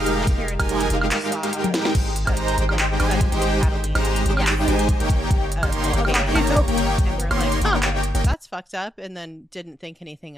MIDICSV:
0, 0, Header, 1, 4, 480
1, 0, Start_track
1, 0, Key_signature, -4, "major"
1, 0, Tempo, 419580
1, 311, Time_signature, 4, 2, 24, 8
1, 9538, End_track
2, 0, Start_track
2, 0, Title_t, "Analog polysynth"
2, 0, Program_c, 0, 90
2, 0, Note_on_c, 0, 56, 100
2, 0, Note_on_c, 0, 63, 91
2, 0, Note_on_c, 0, 67, 98
2, 0, Note_on_c, 0, 70, 90
2, 0, Note_on_c, 0, 77, 112
2, 284, Note_off_c, 0, 77, 0
2, 285, Note_off_c, 0, 56, 0
2, 285, Note_off_c, 0, 63, 0
2, 285, Note_off_c, 0, 67, 0
2, 285, Note_off_c, 0, 70, 0
2, 308, Note_on_c, 0, 63, 80
2, 308, Note_on_c, 0, 70, 76
2, 308, Note_on_c, 0, 77, 94
2, 309, Note_on_c, 0, 56, 84
2, 309, Note_on_c, 0, 67, 78
2, 470, Note_off_c, 0, 70, 0
2, 471, Note_off_c, 0, 56, 0
2, 471, Note_off_c, 0, 63, 0
2, 471, Note_off_c, 0, 67, 0
2, 471, Note_off_c, 0, 77, 0
2, 678, Note_on_c, 0, 56, 95
2, 678, Note_on_c, 0, 67, 89
2, 678, Note_on_c, 0, 70, 90
2, 678, Note_on_c, 0, 80, 108
2, 679, Note_on_c, 0, 63, 89
2, 1003, Note_off_c, 0, 56, 0
2, 1003, Note_off_c, 0, 67, 0
2, 1003, Note_off_c, 0, 70, 0
2, 1003, Note_off_c, 0, 80, 0
2, 1004, Note_off_c, 0, 63, 0
2, 1027, Note_on_c, 0, 56, 91
2, 1027, Note_on_c, 0, 63, 87
2, 1027, Note_on_c, 0, 67, 86
2, 1027, Note_on_c, 0, 70, 85
2, 1028, Note_on_c, 0, 77, 105
2, 1483, Note_off_c, 0, 56, 0
2, 1483, Note_off_c, 0, 63, 0
2, 1483, Note_off_c, 0, 67, 0
2, 1483, Note_off_c, 0, 70, 0
2, 1483, Note_off_c, 0, 77, 0
2, 1638, Note_on_c, 0, 56, 84
2, 1638, Note_on_c, 0, 63, 74
2, 1638, Note_on_c, 0, 67, 76
2, 1638, Note_on_c, 0, 70, 72
2, 1638, Note_on_c, 0, 77, 90
2, 1723, Note_off_c, 0, 56, 0
2, 1723, Note_off_c, 0, 63, 0
2, 1723, Note_off_c, 0, 67, 0
2, 1723, Note_off_c, 0, 70, 0
2, 1723, Note_off_c, 0, 77, 0
2, 1748, Note_on_c, 0, 56, 85
2, 1748, Note_on_c, 0, 67, 77
2, 1748, Note_on_c, 0, 70, 78
2, 1749, Note_on_c, 0, 63, 77
2, 1749, Note_on_c, 0, 79, 96
2, 2203, Note_off_c, 0, 56, 0
2, 2203, Note_off_c, 0, 67, 0
2, 2203, Note_off_c, 0, 70, 0
2, 2204, Note_off_c, 0, 63, 0
2, 2204, Note_off_c, 0, 79, 0
2, 2229, Note_on_c, 0, 56, 87
2, 2229, Note_on_c, 0, 63, 80
2, 2229, Note_on_c, 0, 67, 77
2, 2229, Note_on_c, 0, 72, 79
2, 2229, Note_on_c, 0, 79, 95
2, 2391, Note_off_c, 0, 56, 0
2, 2391, Note_off_c, 0, 63, 0
2, 2391, Note_off_c, 0, 67, 0
2, 2391, Note_off_c, 0, 72, 0
2, 2391, Note_off_c, 0, 79, 0
2, 2599, Note_on_c, 0, 56, 92
2, 2599, Note_on_c, 0, 63, 86
2, 2599, Note_on_c, 0, 67, 86
2, 2599, Note_on_c, 0, 72, 89
2, 2599, Note_on_c, 0, 82, 105
2, 2924, Note_off_c, 0, 56, 0
2, 2924, Note_off_c, 0, 63, 0
2, 2924, Note_off_c, 0, 67, 0
2, 2924, Note_off_c, 0, 72, 0
2, 2924, Note_off_c, 0, 82, 0
2, 2949, Note_on_c, 0, 56, 91
2, 2949, Note_on_c, 0, 63, 90
2, 2949, Note_on_c, 0, 72, 85
2, 2949, Note_on_c, 0, 79, 106
2, 2950, Note_on_c, 0, 67, 88
2, 3404, Note_off_c, 0, 56, 0
2, 3404, Note_off_c, 0, 63, 0
2, 3404, Note_off_c, 0, 67, 0
2, 3404, Note_off_c, 0, 72, 0
2, 3404, Note_off_c, 0, 79, 0
2, 3430, Note_on_c, 0, 56, 99
2, 3430, Note_on_c, 0, 63, 90
2, 3430, Note_on_c, 0, 67, 90
2, 3430, Note_on_c, 0, 72, 89
2, 3430, Note_on_c, 0, 80, 104
2, 3769, Note_off_c, 0, 56, 0
2, 3769, Note_off_c, 0, 63, 0
2, 3769, Note_off_c, 0, 67, 0
2, 3769, Note_off_c, 0, 72, 0
2, 3769, Note_off_c, 0, 80, 0
2, 3799, Note_on_c, 0, 67, 96
2, 3799, Note_on_c, 0, 79, 113
2, 3800, Note_on_c, 0, 56, 99
2, 3800, Note_on_c, 0, 63, 93
2, 3801, Note_on_c, 0, 72, 96
2, 4124, Note_off_c, 0, 56, 0
2, 4124, Note_off_c, 0, 63, 0
2, 4124, Note_off_c, 0, 67, 0
2, 4124, Note_off_c, 0, 72, 0
2, 4124, Note_off_c, 0, 79, 0
2, 4152, Note_on_c, 0, 56, 84
2, 4313, Note_off_c, 0, 56, 0
2, 4519, Note_on_c, 0, 63, 87
2, 4519, Note_on_c, 0, 67, 86
2, 4520, Note_on_c, 0, 56, 95
2, 4520, Note_on_c, 0, 72, 88
2, 4521, Note_on_c, 0, 82, 102
2, 4844, Note_off_c, 0, 56, 0
2, 4844, Note_off_c, 0, 63, 0
2, 4844, Note_off_c, 0, 67, 0
2, 4844, Note_off_c, 0, 72, 0
2, 4845, Note_off_c, 0, 82, 0
2, 4873, Note_on_c, 0, 56, 95
2, 4873, Note_on_c, 0, 72, 88
2, 4874, Note_on_c, 0, 63, 85
2, 4874, Note_on_c, 0, 67, 86
2, 4874, Note_on_c, 0, 79, 105
2, 5326, Note_off_c, 0, 56, 0
2, 5326, Note_off_c, 0, 63, 0
2, 5326, Note_off_c, 0, 67, 0
2, 5326, Note_off_c, 0, 72, 0
2, 5326, Note_off_c, 0, 79, 0
2, 5352, Note_on_c, 0, 56, 97
2, 5352, Note_on_c, 0, 63, 88
2, 5352, Note_on_c, 0, 67, 89
2, 5352, Note_on_c, 0, 72, 87
2, 5352, Note_on_c, 0, 80, 102
2, 5690, Note_off_c, 0, 56, 0
2, 5690, Note_off_c, 0, 63, 0
2, 5690, Note_off_c, 0, 67, 0
2, 5690, Note_off_c, 0, 72, 0
2, 5690, Note_off_c, 0, 80, 0
2, 5719, Note_on_c, 0, 63, 94
2, 5720, Note_on_c, 0, 58, 101
2, 5720, Note_on_c, 0, 67, 95
2, 5720, Note_on_c, 0, 73, 95
2, 5720, Note_on_c, 0, 79, 113
2, 6044, Note_off_c, 0, 58, 0
2, 6044, Note_off_c, 0, 63, 0
2, 6044, Note_off_c, 0, 67, 0
2, 6044, Note_off_c, 0, 73, 0
2, 6044, Note_off_c, 0, 79, 0
2, 6068, Note_on_c, 0, 67, 78
2, 6069, Note_on_c, 0, 58, 85
2, 6069, Note_on_c, 0, 63, 78
2, 6069, Note_on_c, 0, 73, 78
2, 6069, Note_on_c, 0, 79, 94
2, 6231, Note_off_c, 0, 58, 0
2, 6231, Note_off_c, 0, 63, 0
2, 6231, Note_off_c, 0, 67, 0
2, 6231, Note_off_c, 0, 73, 0
2, 6231, Note_off_c, 0, 79, 0
2, 6439, Note_on_c, 0, 58, 99
2, 6439, Note_on_c, 0, 63, 87
2, 6439, Note_on_c, 0, 67, 85
2, 6439, Note_on_c, 0, 73, 89
2, 6439, Note_on_c, 0, 84, 108
2, 6764, Note_off_c, 0, 58, 0
2, 6764, Note_off_c, 0, 63, 0
2, 6764, Note_off_c, 0, 67, 0
2, 6764, Note_off_c, 0, 73, 0
2, 6764, Note_off_c, 0, 84, 0
2, 6789, Note_on_c, 0, 63, 88
2, 6790, Note_on_c, 0, 58, 96
2, 6790, Note_on_c, 0, 67, 87
2, 6790, Note_on_c, 0, 73, 88
2, 6790, Note_on_c, 0, 79, 106
2, 7244, Note_off_c, 0, 58, 0
2, 7244, Note_off_c, 0, 63, 0
2, 7244, Note_off_c, 0, 67, 0
2, 7244, Note_off_c, 0, 73, 0
2, 7244, Note_off_c, 0, 79, 0
2, 7269, Note_on_c, 0, 63, 88
2, 7269, Note_on_c, 0, 73, 89
2, 7270, Note_on_c, 0, 58, 97
2, 7270, Note_on_c, 0, 67, 87
2, 7270, Note_on_c, 0, 82, 104
2, 7609, Note_off_c, 0, 58, 0
2, 7609, Note_off_c, 0, 63, 0
2, 7609, Note_off_c, 0, 67, 0
2, 7609, Note_off_c, 0, 73, 0
2, 7609, Note_off_c, 0, 82, 0
2, 7638, Note_on_c, 0, 58, 102
2, 7638, Note_on_c, 0, 63, 93
2, 7639, Note_on_c, 0, 67, 93
2, 7640, Note_on_c, 0, 73, 96
2, 7640, Note_on_c, 0, 79, 112
2, 7963, Note_off_c, 0, 63, 0
2, 7964, Note_off_c, 0, 58, 0
2, 7964, Note_off_c, 0, 67, 0
2, 7964, Note_off_c, 0, 73, 0
2, 7964, Note_off_c, 0, 79, 0
2, 7988, Note_on_c, 0, 79, 96
2, 7989, Note_on_c, 0, 58, 82
2, 7989, Note_on_c, 0, 63, 78
2, 7989, Note_on_c, 0, 67, 80
2, 8151, Note_off_c, 0, 58, 0
2, 8151, Note_off_c, 0, 63, 0
2, 8151, Note_off_c, 0, 67, 0
2, 8151, Note_off_c, 0, 79, 0
2, 8359, Note_on_c, 0, 58, 99
2, 8359, Note_on_c, 0, 63, 85
2, 8359, Note_on_c, 0, 67, 90
2, 8359, Note_on_c, 0, 73, 86
2, 8359, Note_on_c, 0, 84, 105
2, 8684, Note_off_c, 0, 58, 0
2, 8684, Note_off_c, 0, 63, 0
2, 8684, Note_off_c, 0, 67, 0
2, 8684, Note_off_c, 0, 73, 0
2, 8684, Note_off_c, 0, 84, 0
2, 8708, Note_on_c, 0, 58, 96
2, 8708, Note_on_c, 0, 63, 90
2, 8708, Note_on_c, 0, 67, 86
2, 8708, Note_on_c, 0, 73, 88
2, 8709, Note_on_c, 0, 79, 106
2, 9163, Note_off_c, 0, 58, 0
2, 9163, Note_off_c, 0, 63, 0
2, 9163, Note_off_c, 0, 67, 0
2, 9163, Note_off_c, 0, 73, 0
2, 9164, Note_off_c, 0, 79, 0
2, 9318, Note_on_c, 0, 58, 81
2, 9318, Note_on_c, 0, 63, 74
2, 9318, Note_on_c, 0, 73, 76
2, 9319, Note_on_c, 0, 67, 74
2, 9319, Note_on_c, 0, 79, 89
2, 9403, Note_off_c, 0, 58, 0
2, 9403, Note_off_c, 0, 63, 0
2, 9403, Note_off_c, 0, 73, 0
2, 9404, Note_off_c, 0, 67, 0
2, 9404, Note_off_c, 0, 79, 0
2, 9429, Note_on_c, 0, 58, 85
2, 9429, Note_on_c, 0, 63, 77
2, 9429, Note_on_c, 0, 67, 75
2, 9429, Note_on_c, 0, 73, 76
2, 9429, Note_on_c, 0, 82, 91
2, 9538, Note_off_c, 0, 58, 0
2, 9538, Note_off_c, 0, 63, 0
2, 9538, Note_off_c, 0, 67, 0
2, 9538, Note_off_c, 0, 73, 0
2, 9538, Note_off_c, 0, 82, 0
2, 9538, End_track
3, 0, Start_track
3, 0, Title_t, "808-style bass"
3, 0, Program_c, 1, 38
3, 0, Note_on_c, 1, 29, 100
3, 290, Note_off_c, 1, 29, 0
3, 310, Note_on_c, 1, 29, 98
3, 655, Note_off_c, 1, 29, 0
3, 681, Note_on_c, 1, 29, 99
3, 1009, Note_off_c, 1, 29, 0
3, 1032, Note_on_c, 1, 29, 100
3, 1272, Note_off_c, 1, 29, 0
3, 2230, Note_on_c, 1, 32, 97
3, 2575, Note_off_c, 1, 32, 0
3, 2602, Note_on_c, 1, 32, 98
3, 2929, Note_off_c, 1, 32, 0
3, 2951, Note_on_c, 1, 32, 97
3, 3409, Note_off_c, 1, 32, 0
3, 3431, Note_on_c, 1, 32, 102
3, 3775, Note_off_c, 1, 32, 0
3, 3799, Note_on_c, 1, 32, 102
3, 4128, Note_off_c, 1, 32, 0
3, 4519, Note_on_c, 1, 32, 97
3, 4848, Note_off_c, 1, 32, 0
3, 4868, Note_on_c, 1, 32, 100
3, 5328, Note_off_c, 1, 32, 0
3, 5351, Note_on_c, 1, 32, 98
3, 5695, Note_off_c, 1, 32, 0
3, 5720, Note_on_c, 1, 31, 101
3, 6048, Note_off_c, 1, 31, 0
3, 6070, Note_on_c, 1, 31, 98
3, 6415, Note_off_c, 1, 31, 0
3, 6440, Note_on_c, 1, 31, 99
3, 6768, Note_off_c, 1, 31, 0
3, 6789, Note_on_c, 1, 31, 97
3, 7248, Note_off_c, 1, 31, 0
3, 7268, Note_on_c, 1, 31, 99
3, 7614, Note_off_c, 1, 31, 0
3, 7639, Note_on_c, 1, 31, 100
3, 7968, Note_off_c, 1, 31, 0
3, 7990, Note_on_c, 1, 31, 97
3, 8335, Note_off_c, 1, 31, 0
3, 8358, Note_on_c, 1, 31, 99
3, 8688, Note_off_c, 1, 31, 0
3, 8707, Note_on_c, 1, 31, 95
3, 9293, Note_off_c, 1, 31, 0
3, 9319, Note_on_c, 1, 31, 92
3, 9408, Note_off_c, 1, 31, 0
3, 9538, End_track
4, 0, Start_track
4, 0, Title_t, "Drums"
4, 72, Note_on_c, 9, 42, 69
4, 186, Note_off_c, 9, 42, 0
4, 311, Note_on_c, 9, 36, 116
4, 312, Note_on_c, 9, 42, 82
4, 425, Note_off_c, 9, 36, 0
4, 426, Note_off_c, 9, 42, 0
4, 551, Note_on_c, 9, 42, 70
4, 666, Note_off_c, 9, 42, 0
4, 681, Note_on_c, 9, 36, 58
4, 681, Note_on_c, 9, 42, 69
4, 681, Note_on_c, 9, 76, 80
4, 791, Note_off_c, 9, 42, 0
4, 791, Note_on_c, 9, 42, 81
4, 795, Note_off_c, 9, 36, 0
4, 796, Note_off_c, 9, 76, 0
4, 905, Note_off_c, 9, 42, 0
4, 921, Note_on_c, 9, 42, 64
4, 1031, Note_off_c, 9, 42, 0
4, 1031, Note_on_c, 9, 42, 74
4, 1145, Note_off_c, 9, 42, 0
4, 1161, Note_on_c, 9, 76, 65
4, 1270, Note_on_c, 9, 39, 113
4, 1270, Note_on_c, 9, 42, 85
4, 1275, Note_off_c, 9, 76, 0
4, 1384, Note_off_c, 9, 39, 0
4, 1384, Note_off_c, 9, 42, 0
4, 1510, Note_on_c, 9, 42, 71
4, 1624, Note_off_c, 9, 42, 0
4, 1640, Note_on_c, 9, 42, 71
4, 1749, Note_off_c, 9, 42, 0
4, 1749, Note_on_c, 9, 42, 80
4, 1863, Note_off_c, 9, 42, 0
4, 1879, Note_on_c, 9, 42, 62
4, 1879, Note_on_c, 9, 48, 49
4, 1989, Note_off_c, 9, 42, 0
4, 1989, Note_on_c, 9, 38, 80
4, 1989, Note_on_c, 9, 42, 70
4, 1994, Note_off_c, 9, 48, 0
4, 2104, Note_off_c, 9, 38, 0
4, 2104, Note_off_c, 9, 42, 0
4, 2119, Note_on_c, 9, 38, 83
4, 2230, Note_on_c, 9, 42, 83
4, 2230, Note_on_c, 9, 49, 104
4, 2231, Note_on_c, 9, 36, 121
4, 2234, Note_off_c, 9, 38, 0
4, 2345, Note_off_c, 9, 42, 0
4, 2345, Note_off_c, 9, 49, 0
4, 2346, Note_off_c, 9, 36, 0
4, 2471, Note_on_c, 9, 42, 71
4, 2585, Note_off_c, 9, 42, 0
4, 2600, Note_on_c, 9, 42, 67
4, 2600, Note_on_c, 9, 76, 78
4, 2601, Note_on_c, 9, 36, 62
4, 2709, Note_off_c, 9, 42, 0
4, 2709, Note_on_c, 9, 42, 84
4, 2714, Note_off_c, 9, 76, 0
4, 2716, Note_off_c, 9, 36, 0
4, 2824, Note_off_c, 9, 42, 0
4, 2840, Note_on_c, 9, 42, 65
4, 2949, Note_off_c, 9, 42, 0
4, 2949, Note_on_c, 9, 42, 71
4, 3063, Note_off_c, 9, 42, 0
4, 3078, Note_on_c, 9, 76, 62
4, 3190, Note_on_c, 9, 39, 117
4, 3190, Note_on_c, 9, 42, 81
4, 3193, Note_off_c, 9, 76, 0
4, 3304, Note_off_c, 9, 39, 0
4, 3304, Note_off_c, 9, 42, 0
4, 3430, Note_on_c, 9, 42, 70
4, 3430, Note_on_c, 9, 76, 62
4, 3544, Note_off_c, 9, 42, 0
4, 3544, Note_off_c, 9, 76, 0
4, 3561, Note_on_c, 9, 42, 71
4, 3671, Note_off_c, 9, 42, 0
4, 3671, Note_on_c, 9, 36, 108
4, 3671, Note_on_c, 9, 42, 81
4, 3785, Note_off_c, 9, 42, 0
4, 3786, Note_off_c, 9, 36, 0
4, 3801, Note_on_c, 9, 42, 61
4, 3910, Note_off_c, 9, 42, 0
4, 3910, Note_on_c, 9, 42, 71
4, 4024, Note_off_c, 9, 42, 0
4, 4151, Note_on_c, 9, 42, 81
4, 4152, Note_on_c, 9, 36, 124
4, 4265, Note_off_c, 9, 42, 0
4, 4266, Note_off_c, 9, 36, 0
4, 4391, Note_on_c, 9, 42, 68
4, 4506, Note_off_c, 9, 42, 0
4, 4522, Note_on_c, 9, 42, 68
4, 4522, Note_on_c, 9, 76, 76
4, 4630, Note_off_c, 9, 42, 0
4, 4630, Note_on_c, 9, 42, 79
4, 4636, Note_off_c, 9, 76, 0
4, 4745, Note_off_c, 9, 42, 0
4, 4761, Note_on_c, 9, 42, 64
4, 4871, Note_off_c, 9, 42, 0
4, 4871, Note_on_c, 9, 42, 70
4, 4986, Note_off_c, 9, 42, 0
4, 5000, Note_on_c, 9, 76, 60
4, 5111, Note_on_c, 9, 39, 122
4, 5111, Note_on_c, 9, 42, 78
4, 5115, Note_off_c, 9, 76, 0
4, 5225, Note_off_c, 9, 39, 0
4, 5225, Note_off_c, 9, 42, 0
4, 5352, Note_on_c, 9, 42, 66
4, 5467, Note_off_c, 9, 42, 0
4, 5481, Note_on_c, 9, 42, 70
4, 5591, Note_on_c, 9, 36, 111
4, 5592, Note_off_c, 9, 42, 0
4, 5592, Note_on_c, 9, 42, 78
4, 5705, Note_off_c, 9, 36, 0
4, 5706, Note_off_c, 9, 42, 0
4, 5723, Note_on_c, 9, 42, 59
4, 5830, Note_on_c, 9, 36, 110
4, 5833, Note_off_c, 9, 42, 0
4, 5833, Note_on_c, 9, 42, 69
4, 5945, Note_off_c, 9, 36, 0
4, 5948, Note_off_c, 9, 42, 0
4, 6070, Note_on_c, 9, 36, 125
4, 6072, Note_on_c, 9, 42, 78
4, 6185, Note_off_c, 9, 36, 0
4, 6187, Note_off_c, 9, 42, 0
4, 6311, Note_on_c, 9, 42, 65
4, 6426, Note_off_c, 9, 42, 0
4, 6440, Note_on_c, 9, 36, 64
4, 6440, Note_on_c, 9, 42, 61
4, 6440, Note_on_c, 9, 76, 73
4, 6549, Note_off_c, 9, 42, 0
4, 6549, Note_on_c, 9, 42, 80
4, 6554, Note_off_c, 9, 36, 0
4, 6554, Note_off_c, 9, 76, 0
4, 6663, Note_off_c, 9, 42, 0
4, 6679, Note_on_c, 9, 42, 63
4, 6790, Note_off_c, 9, 42, 0
4, 6790, Note_on_c, 9, 42, 67
4, 6904, Note_off_c, 9, 42, 0
4, 6920, Note_on_c, 9, 76, 60
4, 7031, Note_on_c, 9, 39, 123
4, 7031, Note_on_c, 9, 42, 77
4, 7035, Note_off_c, 9, 76, 0
4, 7146, Note_off_c, 9, 39, 0
4, 7146, Note_off_c, 9, 42, 0
4, 7271, Note_on_c, 9, 42, 64
4, 7271, Note_on_c, 9, 76, 61
4, 7385, Note_off_c, 9, 42, 0
4, 7385, Note_off_c, 9, 76, 0
4, 7402, Note_on_c, 9, 42, 66
4, 7509, Note_on_c, 9, 36, 115
4, 7511, Note_off_c, 9, 42, 0
4, 7511, Note_on_c, 9, 42, 75
4, 7624, Note_off_c, 9, 36, 0
4, 7626, Note_off_c, 9, 42, 0
4, 7641, Note_on_c, 9, 42, 57
4, 7751, Note_off_c, 9, 42, 0
4, 7751, Note_on_c, 9, 42, 68
4, 7866, Note_off_c, 9, 42, 0
4, 7989, Note_on_c, 9, 36, 121
4, 7992, Note_on_c, 9, 42, 76
4, 8104, Note_off_c, 9, 36, 0
4, 8107, Note_off_c, 9, 42, 0
4, 8232, Note_on_c, 9, 42, 67
4, 8347, Note_off_c, 9, 42, 0
4, 8362, Note_on_c, 9, 42, 63
4, 8362, Note_on_c, 9, 76, 78
4, 8472, Note_off_c, 9, 42, 0
4, 8472, Note_on_c, 9, 42, 73
4, 8476, Note_off_c, 9, 76, 0
4, 8586, Note_off_c, 9, 42, 0
4, 8602, Note_on_c, 9, 42, 58
4, 8712, Note_off_c, 9, 42, 0
4, 8712, Note_on_c, 9, 42, 65
4, 8827, Note_off_c, 9, 42, 0
4, 8842, Note_on_c, 9, 76, 60
4, 8952, Note_on_c, 9, 39, 119
4, 8952, Note_on_c, 9, 42, 75
4, 8957, Note_off_c, 9, 76, 0
4, 9066, Note_off_c, 9, 39, 0
4, 9066, Note_off_c, 9, 42, 0
4, 9192, Note_on_c, 9, 42, 61
4, 9306, Note_off_c, 9, 42, 0
4, 9322, Note_on_c, 9, 42, 62
4, 9431, Note_on_c, 9, 36, 114
4, 9432, Note_off_c, 9, 42, 0
4, 9432, Note_on_c, 9, 42, 75
4, 9538, Note_off_c, 9, 36, 0
4, 9538, Note_off_c, 9, 42, 0
4, 9538, End_track
0, 0, End_of_file